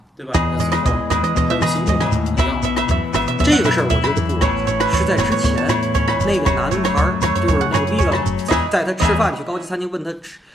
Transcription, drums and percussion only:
0.34 kick, cross-stick, closed hi-hat, low agogo, shekere
0.59 closed hi-hat, shekere
0.72 cross-stick, closed hi-hat, low agogo
0.86 kick, closed hi-hat, shekere
1.11 cross-stick, closed hi-hat, low agogo, shekere
1.24 closed hi-hat, shekere
1.36 kick, closed hi-hat, shekere
1.62 cross-stick, closed hi-hat, low agogo, shekere
1.75 closed hi-hat
1.87 kick, closed hi-hat, shekere
2.01 cross-stick, low agogo
2.12 closed hi-hat, shekere
2.26 closed hi-hat
2.37 kick, cross-stick, closed hi-hat, low agogo, shekere
2.63 closed hi-hat, shekere
2.76 cross-stick, closed hi-hat, low agogo
2.88 kick, closed hi-hat, shekere
3.14 cross-stick, closed hi-hat, low agogo, shekere
3.27 closed hi-hat, shekere
3.39 kick, closed hi-hat, shekere
3.64 cross-stick, closed hi-hat, low agogo, shekere
3.78 closed hi-hat
3.90 kick, closed hi-hat, shekere
4.04 cross-stick, low agogo
4.16 closed hi-hat, shekere
4.29 closed hi-hat
4.41 kick, cross-stick, closed hi-hat, low agogo, shekere
4.68 closed hi-hat, shekere
4.80 cross-stick, closed hi-hat, low agogo
4.93 kick, closed hi-hat, shekere
5.17 cross-stick, closed hi-hat, low agogo, shekere
5.31 closed hi-hat, shekere
5.44 kick, closed hi-hat, shekere
5.69 cross-stick, closed hi-hat, low agogo, shekere
5.82 closed hi-hat
5.95 kick, closed hi-hat, shekere
6.08 cross-stick, low agogo
6.20 closed hi-hat, shekere
6.33 closed hi-hat
6.45 kick, cross-stick, closed hi-hat, low agogo, shekere
6.72 closed hi-hat, shekere
6.84 cross-stick, closed hi-hat, low agogo
6.97 kick, closed hi-hat, shekere
7.22 cross-stick, closed hi-hat, low agogo, shekere
7.36 closed hi-hat
7.48 kick, closed hi-hat, shekere
7.73 cross-stick, closed hi-hat, low agogo, shekere
7.87 closed hi-hat, shekere
8.00 kick, closed hi-hat, shekere
8.12 cross-stick, low agogo
8.26 closed hi-hat, shekere
8.39 closed hi-hat, shekere
8.51 kick, snare, low agogo, shekere
9.02 kick, crash, low agogo, shekere

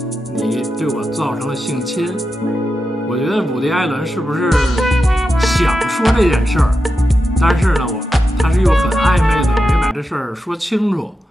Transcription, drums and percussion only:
0.00 shaker
0.12 shaker
0.25 shaker
0.38 shaker
0.51 shaker
0.64 shaker
0.77 shaker
0.89 shaker
1.03 shaker
1.15 shaker
1.41 shaker
1.55 shaker
1.67 shaker
1.81 shaker
1.93 shaker
2.07 shaker
2.19 shaker
2.32 shaker
4.52 kick, crash, shaker
4.65 shaker
4.78 cross-stick, shaker
4.91 shaker
5.03 kick, shaker
5.17 shaker
5.30 shaker
5.43 cross-stick
5.55 kick, shaker
5.69 shaker
5.81 cross-stick, shaker
5.95 shaker
6.07 kick, clap, shaker
6.21 shaker
6.33 cross-stick, shaker
6.46 shaker
6.59 kick, shaker
6.72 shaker
6.85 cross-stick, shaker
6.98 shaker
7.10 kick, shaker
7.24 shaker
7.37 shaker
7.50 cross-stick
7.62 kick, shaker
7.76 cross-stick, shaker
7.88 shaker
8.02 shaker
8.14 kick, clap, shaker
8.27 shaker
8.40 cross-stick, shaker
8.53 shaker
8.66 kick, shaker
8.79 shaker
8.92 cross-stick, shaker
9.05 shaker
9.17 kick, shaker
9.31 shaker
9.43 shaker
9.57 cross-stick
9.69 kick, shaker
9.82 shaker

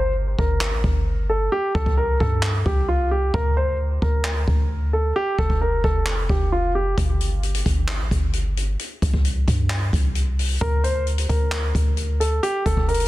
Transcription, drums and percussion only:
0.39 kick
0.61 clap
0.84 kick
1.75 kick
1.86 kick
2.20 kick
2.43 clap
2.66 kick
3.34 kick
4.02 kick
4.25 clap
4.48 kick
5.38 kick
5.50 kick
5.84 kick
6.07 clap
6.29 kick
6.98 kick, closed hi-hat
7.21 closed hi-hat
7.43 closed hi-hat
7.55 closed hi-hat
7.66 kick, closed hi-hat
7.89 clap, closed hi-hat
8.11 kick, closed hi-hat
8.33 closed hi-hat
8.57 closed hi-hat
8.79 closed hi-hat
9.02 kick, closed hi-hat
9.13 kick
9.25 closed hi-hat
9.48 kick, closed hi-hat
9.70 clap, closed hi-hat
9.93 kick, closed hi-hat
10.15 closed hi-hat
10.39 open hi-hat
10.61 kick, closed hi-hat
10.84 closed hi-hat
11.07 closed hi-hat
11.18 closed hi-hat
11.29 kick, closed hi-hat
11.52 clap, closed hi-hat
11.75 kick, closed hi-hat
11.97 closed hi-hat
12.21 closed hi-hat
12.43 closed hi-hat
12.66 kick, closed hi-hat
12.77 kick
12.89 closed hi-hat
12.94 closed hi-hat
13.00 closed hi-hat

